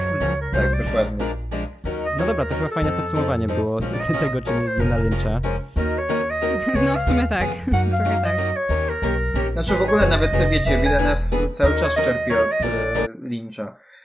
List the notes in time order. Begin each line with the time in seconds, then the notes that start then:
Already playing: F#2 C#5
0.20 C#2 C#3 F3 F#3 A#3 C#4 F4 F#4 A#4
0.41 A#4
0.52 C2 C#3 F3 F#3 A#3 C#4 F4 F#4 A#4 C5
0.73 D5
0.85 A#1 F3 G#3 D4 F4 A#4
1.19 F3 G#3 D4 F4 A#4
1.52 F3 G#3 D4 F4 A#4
1.84 D#2 D#3 F#3 C#4 D#4 A#4
2.06 D#5
2.18 D#3 F#3 C#4 D#4 A#4 C#5
2.41 A#4
2.51 D#3 F#3 C#4 D#4 A#4
2.71 A4
2.82 F2 F3 C4 D#4 A4
3.15 F3 C4 D#4 A4
3.48 F3 C4 D#4 A4
3.79 A#1 F3 G#3 C#4 F4 A#4
3.92 D5
4.00 D#5
4.13 F3 G#3 C#4 F4 A#4
4.46 F3 G#3 C#4 F4 A#4 C#5
4.67 C5
4.77 F1 F3 G#3 C#4 F4 A#4
5.11 F3 G#3 C#4 F4 A#4
5.43 F3 G#3 C#4 F4 A#4
5.76 D#2 D#3 F#3 A#3 C#4 D#4 F#4 A#4
5.98 C#5
6.09 D#3 F#3 A#3 C#4 D#4 F#4 A#4
6.30 D#5
6.41 D#3 F#3 A#3 C#4 D#4 F#4 A#4
6.74 C#2 C#3 G#3 B3 F4 G#4 C#5
6.96 F5
7.06 D#2 C#3 G#3 B3 F4 G#4
7.39 F2 C#3 G#3 B3 F4 G#4
7.72 F#2 F#3 A#3 C#4 D#4 F#4 A#4 F#5
7.93 F5
8.05 F#3 A#3 C#4 D#4 F#4 A#4
8.25 D#5
8.38 F#3 A#3 C#4 D#4 F#4 A#4
8.56 C#5
8.69 D#2 D#3 A#3 C#4 G4 A#4
8.89 A#4
9.02 B1 D#3 A#3 C#4 G4 A#4
9.34 A#1 D#3 A#3 C#4 G4 A#4
9.67 G#1 D#3 F#3 B3 D#4 G#4 B4
9.88 C#5
10.00 F#1 D#3 F#3 B3 D#4 G#4
10.12 D5
10.20 D#5
10.32 F1 D#3 F#3 B3 D#4 G#4
10.65 E1 E3 B3 D4 G#4 B4 E5
10.85 G#5
10.99 E3 B3 D4 G#4 B4
11.32 E3 B3 D4 G#4 B4
11.63 D#2 D#3 F#3 C#4 D#4 A#4
11.84 C#5
11.96 D#3 F#3 C#4 D#4 A#4 D#5
12.30 D#3 F#3 C#4 D#4 A#4 C#5
12.52 D#5
12.60 A#1 D3 F3 G#3 A#3 D4 F4 G#4 A#4 D5
12.95 D3 F3 G#3 A#3 D4 F4 G#4 A#4